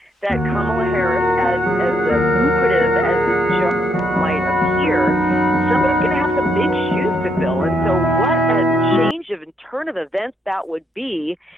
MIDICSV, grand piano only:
0, 0, Header, 1, 2, 480
1, 0, Start_track
1, 0, Key_signature, -6, "minor"
1, 0, Tempo, 910470
1, 156, Time_signature, 4, 2, 24, 8
1, 4801, End_track
2, 0, Start_track
2, 0, Title_t, "Grand piano"
2, 0, Program_c, 0, 0
2, 155, Note_on_c, 0, 39, 41
2, 242, Control_c, 0, 64, 127
2, 274, Note_on_c, 0, 46, 28
2, 395, Note_on_c, 0, 66, 33
2, 470, Note_off_c, 0, 46, 0
2, 515, Note_on_c, 0, 46, 30
2, 590, Note_off_c, 0, 66, 0
2, 636, Note_on_c, 0, 70, 31
2, 708, Note_off_c, 0, 46, 0
2, 754, Note_on_c, 0, 46, 29
2, 828, Note_off_c, 0, 70, 0
2, 876, Note_on_c, 0, 54, 30
2, 946, Note_off_c, 0, 46, 0
2, 993, Note_on_c, 0, 46, 26
2, 1066, Note_off_c, 0, 54, 0
2, 1093, Note_off_c, 0, 39, 0
2, 1111, Note_on_c, 0, 39, 31
2, 1185, Note_off_c, 0, 46, 0
2, 1235, Note_on_c, 0, 54, 30
2, 1352, Note_on_c, 0, 66, 33
2, 1429, Note_off_c, 0, 54, 0
2, 1478, Note_on_c, 0, 46, 26
2, 1548, Note_off_c, 0, 66, 0
2, 1601, Note_on_c, 0, 70, 32
2, 1672, Note_off_c, 0, 46, 0
2, 1722, Note_on_c, 0, 46, 29
2, 1793, Note_off_c, 0, 70, 0
2, 1841, Note_on_c, 0, 54, 28
2, 1913, Note_off_c, 0, 46, 0
2, 1957, Note_on_c, 0, 46, 30
2, 2032, Note_off_c, 0, 54, 0
2, 2057, Note_off_c, 0, 39, 0
2, 2077, Note_on_c, 0, 35, 40
2, 2078, Note_off_c, 0, 46, 0
2, 2090, Control_c, 0, 64, 0
2, 2160, Control_c, 0, 64, 127
2, 2194, Note_on_c, 0, 42, 28
2, 2312, Note_on_c, 0, 66, 34
2, 2389, Note_off_c, 0, 42, 0
2, 2435, Note_on_c, 0, 42, 31
2, 2508, Note_off_c, 0, 66, 0
2, 2552, Note_on_c, 0, 71, 32
2, 2629, Note_off_c, 0, 42, 0
2, 2675, Note_on_c, 0, 42, 29
2, 2749, Note_off_c, 0, 71, 0
2, 2797, Note_on_c, 0, 54, 33
2, 2871, Note_off_c, 0, 42, 0
2, 2919, Note_on_c, 0, 42, 26
2, 2993, Note_off_c, 0, 54, 0
2, 3020, Note_off_c, 0, 35, 0
2, 3043, Note_on_c, 0, 35, 30
2, 3114, Note_off_c, 0, 42, 0
2, 3165, Note_on_c, 0, 54, 33
2, 3281, Note_on_c, 0, 66, 32
2, 3357, Note_off_c, 0, 54, 0
2, 3404, Note_on_c, 0, 42, 28
2, 3476, Note_off_c, 0, 66, 0
2, 3523, Note_on_c, 0, 71, 31
2, 3597, Note_off_c, 0, 42, 0
2, 3645, Note_on_c, 0, 42, 29
2, 3716, Note_off_c, 0, 71, 0
2, 3766, Note_on_c, 0, 54, 31
2, 3836, Note_off_c, 0, 42, 0
2, 3886, Note_on_c, 0, 42, 30
2, 3956, Note_off_c, 0, 54, 0
2, 3983, Note_off_c, 0, 35, 0
2, 4004, Note_off_c, 0, 42, 0
2, 4006, Note_on_c, 0, 40, 42
2, 4013, Control_c, 0, 64, 0
2, 4109, Control_c, 0, 64, 127
2, 4122, Note_on_c, 0, 47, 31
2, 4237, Note_on_c, 0, 64, 36
2, 4312, Note_off_c, 0, 47, 0
2, 4356, Note_on_c, 0, 47, 30
2, 4428, Note_off_c, 0, 64, 0
2, 4472, Note_on_c, 0, 71, 37
2, 4547, Note_off_c, 0, 47, 0
2, 4590, Note_on_c, 0, 47, 30
2, 4665, Note_off_c, 0, 71, 0
2, 4704, Note_on_c, 0, 56, 35
2, 4783, Note_off_c, 0, 47, 0
2, 4801, Note_off_c, 0, 40, 0
2, 4801, Note_off_c, 0, 56, 0
2, 4801, End_track
0, 0, End_of_file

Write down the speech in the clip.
that Kamala Harris, as as lucrative as this job might appear, somebody's going to have some big shoes to fill. And so, what a change of turn of events that would be